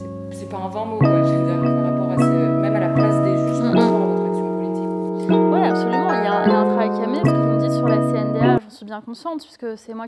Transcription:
0.00 0.98 G#2 medium
0.00 0.98 F#3 medium
0.00 0.98 C#4 medium
0.00 0.20 C#5 loud
1.01 1.38 C#3 loud
1.01 1.39 B3 loud
1.01 1.39 E4 loud
1.05 1.40 D#5 loud
1.62 1.98 C#3 medium
1.62 1.99 B3 medium
1.62 2.00 E4 medium
1.66 2.01 D#5 medium
2.17 2.68 C#3 loud
2.17 2.68 B3 medium
2.17 2.69 E4 medium
2.22 2.70 E5 loud
2.95 3.69 C#3 medium
2.95 3.70 B3 medium
2.95 3.71 E4 medium
3.00 3.72 D#5 loud
3.73 5.00 F#3 loud
3.73 5.00 E4 medium
3.73 5.01 G#4 medium
3.78 5.02 A#4 loud
5.29 5.79 F#3 medium
5.29 5.80 E4 medium
5.29 5.81 G#4 medium
5.34 5.82 A#4 loud
5.70 5.92 D#5 medium
5.70 5.91 F#5 medium
5.93 6.08 F#5 medium
5.93 6.08 A#5 medium
6.09 6.30 E5 medium
6.09 6.30 G#5 medium
6.32 6.69 D#5 medium
6.32 6.68 F#5 medium
6.46 7.11 G#3 medium
6.46 7.12 F#4 medium
6.46 7.13 A4 medium
6.50 7.14 C5 loud
7.24 7.61 C#3 loud
7.24 7.62 B3 loud
7.24 7.62 E4 loud
7.28 7.63 D#5 loud
7.85 8.22 C#3 medium
7.85 8.22 B3 medium
7.85 8.23 E4 medium
7.90 8.24 D#5 loud
8.41 8.58 C#3 loud
8.41 8.58 B3 medium
8.41 8.58 E4 medium
8.45 8.58 F#4 loud

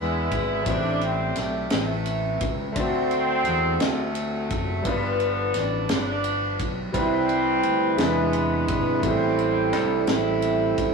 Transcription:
0.00 0.27 E2 loud
0.00 0.62 E3 medium
0.00 0.63 G#3 medium
0.00 0.65 G#3 medium
0.00 0.63 B3 medium
0.00 0.66 B3 medium
0.00 0.66 D4 medium
0.00 0.65 E4 medium
0.00 0.67 E4 loud
0.00 0.67 B4 medium
0.31 0.63 G#1 medium
0.31 kick loud
0.31 ride bell medium
0.62 1.32 A1 loud
0.62 2.70 A3 medium
0.62 2.71 C4 medium
0.62 2.72 E4 medium
0.62 kick loud
0.62 ride bell medium
0.67 1.67 A2 medium
0.67 1.68 G3 medium
0.67 1.02 D4 loud
0.67 2.73 G4 medium
0.67 2.74 C5 medium
1.01 1.38 C4 loud
1.01 ride bell soft
1.36 1.68 B1 medium
1.36 1.72 A3 medium
1.36 snare soft
1.36 ride bell medium
1.70 2.37 A1 medium
1.70 2.73 C3 medium
1.70 2.73 E3 medium
1.70 2.47 A3 medium
1.70 snare loud
1.70 ride bell medium
2.05 ride bell medium
2.41 2.73 C#2 medium
2.41 kick loud
2.41 ride bell medium
2.72 3.42 D2 loud
2.72 4.79 A3 medium
2.72 4.81 C4 medium
2.72 4.81 D4 medium
2.72 kick loud
2.72 ride bell medium
2.77 3.77 D3 medium
2.77 3.78 F#3 medium
2.77 3.78 A3 medium
2.77 3.78 C4 loud
2.77 4.82 F#4 medium
2.77 4.83 C5 medium
3.11 ride bell soft
3.45 3.78 E2 loud
3.45 ride bell medium
3.80 4.47 D2 loud
3.80 4.83 C3 medium
3.80 4.83 F#3 medium
3.80 4.87 A3 medium
3.80 snare loud
3.80 ride bell medium
4.15 ride bell medium
4.50 4.83 F#1 medium
4.50 kick loud
4.50 ride bell medium
4.82 5.51 G1 loud
4.82 6.89 G3 medium
4.82 6.90 B3 medium
4.82 6.91 D4 medium
4.82 kick loud
4.82 ride bell medium
4.86 5.86 G2 medium
4.86 5.87 D3 medium
4.86 5.87 F3 medium
4.86 5.57 B3 loud
4.86 6.92 F4 medium
4.86 6.93 B4 medium
5.20 ride bell soft
5.54 5.87 A1 medium
5.54 snare soft
5.54 ride bell medium
5.58 5.92 D4 loud
5.89 6.56 G1 medium
5.89 6.81 B3 medium
5.89 snare loud
5.89 ride bell medium
5.93 6.81 F3 medium
5.93 6.66 D4 loud
6.24 ride bell medium
6.59 6.92 B1 medium
6.59 kick loud
6.59 ride bell medium
6.92 7.60 C2 loud
6.92 7.95 C3 medium
6.92 7.98 G3 medium
6.92 7.97 G3 medium
6.92 7.99 C4 medium
6.92 7.01 D4 soft
6.92 7.97 E4 medium
6.92 7.97 B4 medium
6.92 kick loud
6.92 ride bell medium
6.97 7.97 E3 medium
6.97 7.97 G3 medium
6.97 7.97 C4 loud
6.97 8.00 B4 medium
7.02 7.98 E4 medium
7.29 ride bell soft
7.63 7.96 D2 medium
7.63 ride bell medium
7.97 8.70 E2 loud
7.97 9.03 C3 medium
7.97 9.04 C3 medium
7.97 8.99 E3 medium
7.97 8.05 G3 medium
7.97 9.02 G#3 medium
7.97 9.03 D4 medium
7.97 9.02 E4 medium
7.97 8.06 A4 medium
7.97 9.03 B4 medium
7.97 snare loud
7.97 ride bell medium
8.02 9.01 D3 medium
8.02 9.01 G#3 medium
8.02 9.07 G#3 medium
8.02 9.05 B3 medium
8.07 9.08 B4 medium
8.33 ride bell medium
8.68 9.01 G#1 medium
8.68 kick loud
8.68 ride bell medium
8.99 9.73 A1 loud
8.99 10.93 A3 medium
8.99 9.10 B3 soft
8.99 10.93 C4 medium
8.99 10.93 E4 medium
8.99 10.93 A4 medium
8.99 kick loud
8.99 ride bell medium
9.03 10.04 A2 medium
9.03 10.06 E3 medium
9.03 10.93 G3 medium
9.03 10.06 G3 medium
9.03 10.93 A3 medium
9.03 10.93 E4 medium
9.03 10.93 G4 medium
9.07 9.75 C4 loud
9.07 10.93 C4 medium
9.07 10.93 C5 medium
9.38 ride bell soft
9.73 10.05 C2 medium
9.73 10.10 D4 medium
9.73 snare soft
9.73 ride bell medium
10.07 10.74 A1 loud
10.07 10.93 G3 medium
10.07 10.93 C4 medium
10.07 10.88 E4 loud
10.07 snare loud
10.07 ride bell medium
10.42 ride bell medium
10.78 10.93 C#2 medium
10.78 kick loud
10.78 ride bell medium

